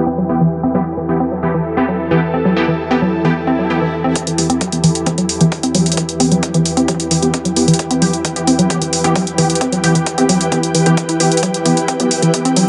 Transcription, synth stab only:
0.29 E3 B3 G4
0.75 E3 B3 G4
1.09 E3 B3 G4
1.43 E3 B3 G4
1.77 E3 B3 G4
2.11 E3 B3 G4
2.56 E3 B3 G4
2.91 E3 B3 G4
3.25 E3 B3 G4
3.70 E3 B3 G4
4.38 E3 B3 G4
4.73 E3 B3 G4
5.06 E3 B3 G4
5.41 E3 B3 G4
5.75 E3 B3 G4
6.20 E3 B3 G4
6.54 E3 B3 G4
6.88 E3 B3 G4
7.22 E3 B3 G4
7.56 E3 B3 G4
8.02 E3 B3 G4
8.36 E3 B3 G4
8.70 E3 B3 G4
9.04 E3 B3 G4
9.38 E3 B3 G4
9.84 E3 B3 G4
10.18 E3 B3 G4
10.52 E3 B3 G4
10.86 E3 B3 G4
11.20 E3 B3 G4
11.66 E3 B3 G4
12.00 E3 B3 G4
12.34 E3 B3 G4

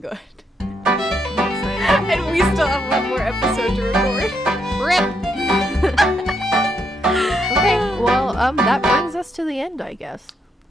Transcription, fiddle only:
0.98 E5
1.12 D5
1.25 B4
1.37 G4
1.51 A4
1.63 B4
1.77 A4
1.89 G4
2.03 A4
2.15 B4
2.28 D4
2.41 G4
2.53 B4
2.66 A4
3.04 G4
3.17 F#4
3.29 A4
3.42 C5
3.55 A#4
3.68 B4
3.82 C5
3.94 D5
4.07 D#5
4.21 D5
4.34 C5
4.47 B4
4.60 B4
5.23 F5
5.35 G5
5.61 D5
6.25 F#5
6.39 G5
6.64 D5
7.29 F5
7.43 F#5
7.68 B4
8.83 B4

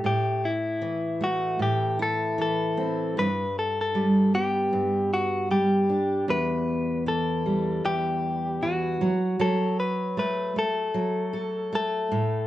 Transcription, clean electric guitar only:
0.06 G4
0.45 E4
1.24 F#4
1.62 G4
2.03 A4
2.42 A4
3.19 B4
3.59 A4
3.81 A4
4.35 G4
5.13 F#4
5.51 G4
6.30 B4
7.08 A4
7.86 G4
8.63 F#4
9.41 A4
9.80 B4
10.19 B4
10.59 A4
11.75 A4

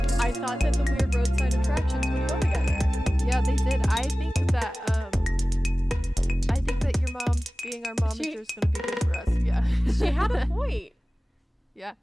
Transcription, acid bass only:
Already playing: F1
0.61 A#1
0.99 C2
2.55 C2
3.06 C2
4.36 F2
5.13 F1
6.17 F1
9.27 A#1

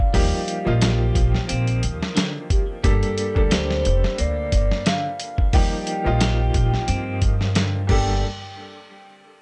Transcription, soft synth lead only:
Already playing: F5
2.51 G4
2.85 A4
3.52 C5
4.20 D5
4.86 F5
5.53 G5
7.90 G5

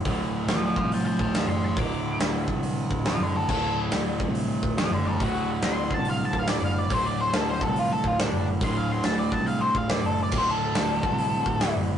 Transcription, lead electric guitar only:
0.49 C5 F5
0.66 C5 F5
0.78 C5 F5
0.94 F5 A5
1.06 F5 A5
1.21 F5 A5
1.35 A5 C6
1.49 A5 C6
1.64 A5 C6
1.79 D6
3.07 C5 F5
3.22 A4 D5
3.36 A4 C5
3.50 A4
4.78 C5 F5
4.92 A4 D5
5.08 A4 C5
5.24 F#4
5.64 C6
5.94 A5
6.10 F5
6.25 A5
6.39 F5
6.50 D5
6.65 F5
6.78 D5
6.94 C5
7.06 D5
7.21 C5
7.35 A4
7.50 C5
7.63 A4
7.79 F4
7.92 A4
8.07 F4
8.21 D4
8.64 C6
8.77 F5
8.92 C6
9.05 A5
9.19 D5
9.32 A5
9.46 F5
9.61 C5
9.77 F5
9.90 D5
10.06 A4
10.23 D5
10.38 C5
10.51 A4

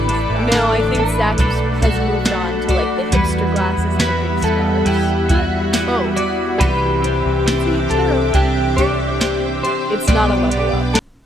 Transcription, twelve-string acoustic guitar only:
Already playing: E3 D4 A4
0.09 A3
0.52 D4
0.96 A3
1.39 A3
1.82 F#4
2.25 A3
2.69 F#4
3.12 G3
3.56 B3
3.99 E4
4.43 B3
4.87 E4
5.30 F#4
5.74 B3
6.17 F#4
6.61 E3 G4
7.04 C4
7.48 D4
7.91 C4
8.35 D4
8.78 G4
9.22 C4
9.65 G4
10.08 B3 G4
10.51 B3
10.95 D4

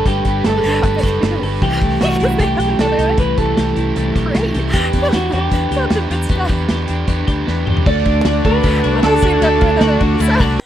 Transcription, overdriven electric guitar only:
0.05 G3 A3 D4 G4 B4
0.25 D4 G4 B4
0.44 A3 D4 G4 B4
0.65 D4 G4 B4
0.83 G3 A3 D4 G4 B4
1.03 D4 G4 B4
1.22 A3 D4 G4 B4
1.41 D4 G4 B4
1.62 C3 E3 A3 E4 G4
1.81 A3 E4 G4
2.00 E3 A3 E4 G4
2.19 A3 E4 G4
2.38 C3 E3 A3 E4 G4
2.58 A3 E4 G4
2.78 E3 A3 E4 G4
2.98 A3 E4 G4
3.17 C3 E3 A3 E4 G4
3.36 A3 E4 G4
3.57 E3 A3 E4 G4
3.77 A3 E4 G4
3.95 C3 E3 A3 E4 G4
4.15 A3 E4 G4
4.35 E3 A3 E4 G4
4.55 A3 E4 G4
4.74 E3 B3 D4 G4
4.93 B3 D4 G4
5.13 E3 B3 D4 G4
5.32 B3 D4 G4
5.52 E3 B3 D4 G4
5.72 B3 D4 G4
5.92 E3 B3 D4 G4
6.10 B3 D4 G4
6.30 E3 B3 D4 G4
6.49 B3 D4 G4
6.69 E3 B3 D4 G4
6.87 B3 D4 G4
7.07 E3 B3 D4 G4
7.27 B3 D4 G4
7.46 E3 B3 D4 G4
7.67 B3 D4 G4
7.85 D3 A3 D4 F#4
8.05 A3 D4 F#4
8.26 D3 A3 D4 F#4
8.44 A3 D4 F#4
8.63 D3 A3 D4 F#4
8.84 A3 D4 F#4
9.02 D3 A3 D4 F#4
9.22 A3 D4 F#4
9.42 D3 A3 D4 F#4
9.61 A3 D4 F#4
9.80 D3 A3 D4 F#4
10.01 A3 D4 F#4
10.20 D3 A3 D4 F#4
10.40 A3 D4 F#4

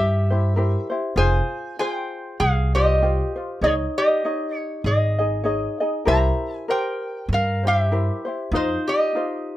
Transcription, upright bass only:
Already playing: G2
1.16 F1
2.40 C2
3.61 C#2
4.84 G#1
6.07 C2
7.29 G2
8.52 F2

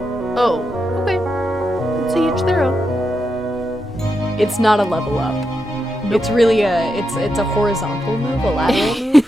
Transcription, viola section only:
4.00 C4
4.18 C4
4.38 C4
4.56 C4
4.75 C4
4.93 C4
5.12 C4
5.30 C4
5.48 C4
5.66 C4
5.84 C4
6.02 C4
6.19 C#4
6.38 C#4
6.56 C#4
6.75 C#4
6.92 C#4
7.11 C#4
7.30 C#4
7.47 C#4
7.66 C#4
7.84 C#4
8.01 C#4
8.19 C#4
8.37 D#4
8.56 D#4
8.74 D#4
8.92 D#4

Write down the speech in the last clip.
Oh, okay. Let's each their own. It's not a level up. Nope. It's really a it's it's a horizontal move, a lateral move.